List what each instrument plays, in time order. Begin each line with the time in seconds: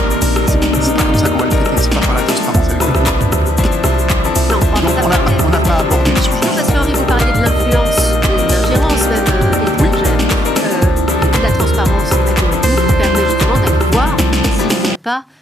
Already playing: log drum bass A#1, ambient pad D#3 A#3 C4, grand piano G3 C4 D4 D#4 G4 A#4 C5, alto saxophone A#4
0.10 grand piano G3 C4 D4 D#4 A#4, shaker
0.22 log drum bass A#1, marimba D#4 A#4 D5, open hi-hat, shaker
0.36 cross-stick, shaker
0.47 log drum bass C2, grand piano G3 C4 D4 D#4 A#4, marimba D#4 A#4 D5, alto saxophone D#4, kick, shaker
0.62 snare, shaker
0.73 grand piano G3 C4 D4 D#4 A#4, cross-stick, shaker
0.88 log drum bass A#1, marimba D#4 A#4 D5, shaker
0.99 grand piano G3 C4 D#4 F4 D5, kick, clap, shaker
1.14 mid tom, shaker
1.25 log drum bass C2, marimba D#4 A#4 D5, cross-stick, shaker
1.39 cross-stick, shaker
1.51 grand piano G3 C4 D4 D#4 A#4, kick, shaker
1.65 cross-stick, shaker
1.77 log drum bass A#1, grand piano G3 C4 D#4 G4 D5, marimba D#4 A#4 D5, shaker
1.91 snare, shaker
2.03 kick, clap, shaker
2.17 grand piano G3 C4 D4 D#4 A#4, shaker
2.28 ambient pad C3 F3 E5, grand piano F3 C4 D4 E4 G4, marimba F4 C5 E5, cross-stick, snare, open hi-hat, shaker
2.36 grand piano A4
2.43 shaker
2.54 log drum bass D2, marimba F4 C5 E5, kick, shaker
2.69 shaker
2.80 grand piano F3 C4 D4 E4 B4, cross-stick, shaker
2.94 log drum bass C2, marimba F4 C5 E5, cross-stick, shaker
3.06 grand piano F3 C4 D4 E4 B4, kick, clap, shaker
3.21 mid tom, shaker
3.32 log drum bass D2, marimba F4 C5 E5, cross-stick, shaker
3.46 shaker
3.58 grand piano F3 C4 D4 E4 C5, kick, shaker
3.72 shaker
3.84 log drum bass C2, grand piano F3 C4 D4 E4 C5, marimba F4 C5 E5, cross-stick, shaker
3.99 shaker
4.10 kick, clap, shaker
4.24 grand piano F3 C4 D4 E4 A4, shaker
4.35 log drum bass C2, marimba F4 C5 E5, open hi-hat, shaker
4.50 cross-stick, shaker
4.61 log drum bass D2, grand piano F3 C4 D4 E4 C5, marimba F4 C5 E5, kick, shaker
4.76 snare, shaker
4.87 grand piano F3 C4 D4 E4 C5, cross-stick, shaker
5.01 log drum bass C2, marimba F4 C5 E5, shaker
5.13 grand piano F3 C4 D4 E4 F4, kick, clap, shaker
5.21 grand piano G4
5.28 mid tom, shaker
5.39 log drum bass D2, marimba F4 C5 E5, cross-stick, shaker
5.53 cross-stick, shaker
5.65 grand piano F3 C4 D4 E4 C5, kick, shaker
5.79 cross-stick, shaker
5.91 log drum bass C2, grand piano F3 C4 D4 E4 C5 E5, marimba F4 C5 E5, shaker
6.05 snare, shaker
6.17 grand piano D5 G5 B5, kick, clap, shaker
6.31 grand piano C5 A5, shaker
6.42 marimba F4 C5 E5, grand piano B4 G5 A5, cross-stick, snare, open hi-hat, shaker
6.57 grand piano F4 D5, shaker
6.68 log drum bass C2, ambient pad D#3 A#3 C4, grand piano G3 C4 D4 D#4 A#4, marimba D#4 A#4 D5, kick, low conga, shaker
6.83 high bongo, shaker
6.94 grand piano G3 C4 D4 D#4 G4, cross-stick, low bongo, shaker
7.08 log drum bass A#1, marimba D#4 A#4 D5, cross-stick, low bongo, shaker
7.20 grand piano G3 C4 D4 D#4 A4, alto saxophone F5, kick, clap, high bongo, low conga, shaker
7.27 grand piano A#4
7.34 mid tom, shaker
7.46 log drum bass C2, marimba D#4 A#4 D5, alto saxophone D#5, cross-stick, shaker
7.60 low bongo, shaker
7.71 grand piano G3 C4 D4 D#4 A#4, kick, low conga, shaker
7.86 shaker
7.97 log drum bass A#1, grand piano G3 C4 D4 D#4 F4, marimba D#4 A#4 D5, cross-stick, low bongo, shaker
8.13 shaker
8.23 alto saxophone D#5, kick, clap, high bongo, shaker
8.38 grand piano G3 A#3 C4 D#4 A#4, shaker
8.49 log drum bass A#1, marimba D#4 A#4 D5, open hi-hat, shaker
8.64 cross-stick, shaker
8.75 log drum bass C2, grand piano G3 C4 D4 D#4 A4, marimba D#4 A#4 D5, alto saxophone G4, kick, low conga, shaker
8.90 snare, high bongo, shaker
9.01 grand piano G3 C4 D4 D#4 F4, cross-stick, low bongo, shaker
9.15 log drum bass A#1, marimba D#4 A#4 D5, low bongo, shaker
9.27 grand piano G3 C4 D4 D#4 A#4, kick, clap, high bongo, low conga, shaker
9.41 mid tom, shaker
9.53 log drum bass C2, marimba D#4 A#4 D5, cross-stick, shaker
9.67 cross-stick, low bongo, shaker
9.78 grand piano G3 C4 D4 D#4 A4, kick, low conga, shaker
9.93 cross-stick, shaker
10.04 log drum bass A#1, grand piano G3 C4 D4 D#4 F4, marimba D#4 A#4 D5, low bongo, shaker
10.19 snare, shaker
10.30 kick, clap, high bongo, shaker
10.45 grand piano G3 C4 D4 D#4 A#4, shaker
10.56 ambient pad C3 F3 E5, grand piano E3 C4 D4 E4 A4, marimba E4 F4 C5, cross-stick, snare, open hi-hat, shaker
10.63 grand piano F3
10.71 shaker
10.82 log drum bass D2, marimba E4 F4 C5, kick, low conga, shaker
10.96 high bongo, shaker
11.08 grand piano F3 C4 D4 E4 A4, cross-stick, low bongo, shaker
11.22 log drum bass C2, marimba E4 F4 C5, cross-stick, low bongo, shaker
11.33 grand piano F3 C4 D4 E4 A4, alto saxophone C5, kick, clap, high bongo, low conga, shaker
11.48 mid tom, shaker
11.59 log drum bass D2, marimba E4 F4 C5, alto saxophone A#4, cross-stick, shaker
11.74 low bongo, shaker
11.85 grand piano F3 C4 D4 E4 A4, alto saxophone C5, kick, low conga, shaker
11.99 shaker
12.11 log drum bass C2, grand piano F3 C4 D4 E4 B4, marimba E4 F4 C5, cross-stick, low bongo, shaker
12.26 shaker
12.37 kick, clap, high bongo, shaker
12.52 grand piano F3 C4 D4 E4 A4, shaker
12.63 log drum bass C2, marimba E4 F4 C5, alto saxophone C5, open hi-hat, shaker
12.78 cross-stick, shaker
12.89 log drum bass D2, grand piano F3 C4 D4 E4 A4, marimba E4 F4 C5, kick, low conga, shaker
13.03 snare, high bongo, shaker
13.15 grand piano F3 C4 D4 E4 C5, cross-stick, low bongo, shaker
13.29 log drum bass C2, marimba E4 F4 C5, low bongo, shaker
13.40 grand piano F3 C4 D4 E4 A4, kick, clap, high bongo, low conga, shaker
13.55 mid tom, shaker
13.66 log drum bass D2, marimba E4 F4 C5, cross-stick, shaker
13.81 cross-stick, low bongo, shaker
13.92 grand piano F3 C4 D4 E4 A4, kick, snare, low conga, shaker
14.06 shaker
14.18 log drum bass C2, grand piano F3 C4 D4 E4 A4, marimba E4 F4 C5, snare, low bongo, shaker
14.33 snare, shaker
14.44 grand piano A5, kick, snare, high bongo, shaker
14.59 grand piano F3 C4 D4 E4 G4, shaker
14.70 marimba E4 F4 C5, grand piano F5, snare, open hi-hat, shaker
14.85 snare, shaker